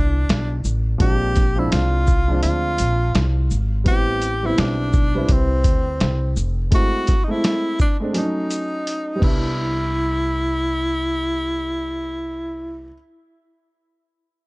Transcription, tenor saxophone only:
0.00 0.61 D4 medium
1.01 1.60 G4 loud
1.59 1.73 E4 medium
1.72 2.42 F4 medium
2.43 3.46 F4 medium
3.87 4.47 G4 loud
4.46 4.61 E4 medium
4.59 5.33 D4 medium
5.32 6.37 C4 medium
6.75 7.26 F#4 loud
7.24 7.33 D#4 medium
7.31 7.79 E4 medium
7.81 7.97 D4 medium
8.18 9.19 D#4 medium
9.24 12.92 E4 medium

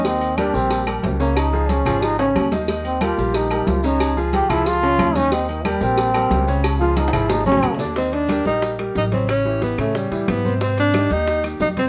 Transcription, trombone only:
0.05 0.40 C4 medium
0.38 0.56 D4 medium
0.54 0.87 C4 loud
1.20 1.38 A#3 medium
1.37 1.71 D#4 medium
1.70 2.04 C#4 medium
2.03 2.19 D#4 medium
2.19 2.50 C#4 medium
2.86 3.04 C4 medium
3.03 3.37 F4 loud
3.35 3.70 D#4 medium
3.68 3.86 F4 medium
3.84 4.17 D#4 loud
4.34 4.51 G4 loud
4.50 4.68 E4 loud
4.67 5.18 F4 loud
5.16 5.34 C#4 loud
5.33 5.48 C4 medium
5.49 5.67 D#3 medium
5.66 5.83 G3 medium
5.82 6.64 C4 loud
6.80 6.99 F4 loud
6.97 7.14 D#4 medium
7.13 7.32 E4 loud
7.30 7.45 D#4 medium
7.46 7.77 C#4 loud

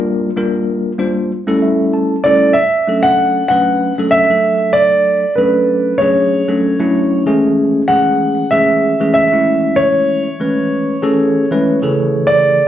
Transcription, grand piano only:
2.24 2.57 D5 medium
2.53 3.04 E5 medium
3.03 3.47 F#5 medium
3.48 4.08 F#5 medium
4.11 4.77 E5 loud
4.73 5.33 D5 loud
5.35 6.02 B4 medium
5.98 7.21 C#5 medium
7.88 8.53 F#5 medium
8.51 9.12 E5 medium
9.14 9.79 E5 medium
9.76 12.36 C#5 medium
12.27 12.67 D5 medium

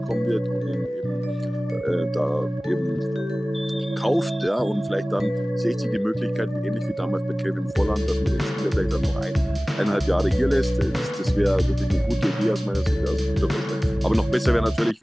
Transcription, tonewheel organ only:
0.08 0.84 B2 loud
0.08 0.84 F#3 medium
0.08 0.85 D4 medium
0.08 0.85 C#5 loud
1.03 1.79 B2 loud
1.03 1.79 F#3 medium
1.03 1.80 D4 medium
1.03 1.80 D5 loud
1.86 2.59 B2 loud
1.86 2.59 F#3 medium
1.86 2.60 D4 medium
1.86 2.60 C#5 loud
2.64 2.94 C#3 loud
2.64 2.95 G3 medium
2.64 2.95 E4 medium
2.64 2.96 C#5 loud
2.96 4.45 C#3 loud
2.96 4.46 G3 medium
2.96 4.46 E4 medium
2.96 4.47 C#5 loud
4.58 4.87 C#3 medium
4.58 4.87 G3 medium
4.58 4.88 E4 medium
4.58 4.88 C#5 medium
4.88 5.18 C#3 medium
4.88 5.18 G3 medium
4.88 5.19 E4 medium
4.88 5.19 C#5 medium
5.19 5.94 B2 loud
5.19 5.95 F#3 medium
5.19 5.95 D4 medium
5.19 5.96 C#5 loud
6.14 6.90 B2 loud
6.14 6.90 F#3 medium
6.14 6.91 D4 medium
6.14 6.91 D5 loud
6.97 7.70 B2 loud
6.97 7.70 F#3 medium
6.97 7.71 D4 medium
6.97 7.71 C#5 loud
7.75 8.05 C#3 loud
7.75 8.06 G3 medium
7.75 8.06 E4 medium
7.75 8.06 C#5 loud
8.07 9.56 C#3 loud
8.07 9.57 G3 medium
8.07 9.57 E4 medium
8.07 9.57 C#5 loud
9.68 9.97 C#3 medium
9.68 9.98 G3 medium
9.68 9.98 E4 medium
9.68 9.99 C#5 medium
9.98 10.29 C#3 medium
9.98 10.29 G3 medium
9.98 10.29 E4 medium
9.98 10.30 C#5 medium
10.29 11.05 B2 loud
10.29 11.05 F#3 medium
10.29 11.06 D4 medium
10.29 11.06 C#5 loud
11.24 12.00 B2 loud
11.24 12.01 F#3 loud
11.24 12.01 D4 medium
11.24 12.02 D5 loud
12.08 12.80 B2 loud
12.08 12.81 F#3 medium
12.08 12.81 D4 medium
12.08 12.81 C#5 loud
12.85 13.16 C#3 loud
12.85 13.16 G3 medium
12.85 13.16 E4 medium
12.85 13.17 C#5 loud
13.17 14.67 C#3 loud
13.17 14.67 G3 medium
13.17 14.67 E4 medium
13.17 14.68 C#5 loud
14.79 14.91 C#3 medium
14.79 14.91 G3 medium
14.79 14.91 E4 medium
14.79 14.91 C#5 medium

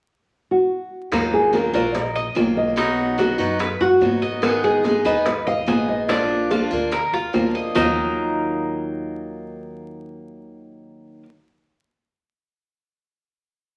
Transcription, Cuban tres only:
1.74 2.14 A#4 medium
2.16 2.36 D#5 medium
2.77 3.18 D#4 medium
3.18 3.59 F#4 medium
3.60 3.80 B4 medium
3.81 4.21 F#4 medium
4.22 4.62 D#5 medium
4.64 5.04 G#4 medium
5.06 5.46 B4 medium
5.47 5.67 D#5 medium
5.68 6.08 G#4 medium
6.09 6.50 D4 medium
6.51 6.91 F4 medium
6.93 7.13 A#4 medium
7.14 7.54 F4 medium
7.55 7.75 D#5 medium
7.75 11.22 D#4 medium
7.75 11.23 A#4 medium
7.75 11.23 D#5 medium

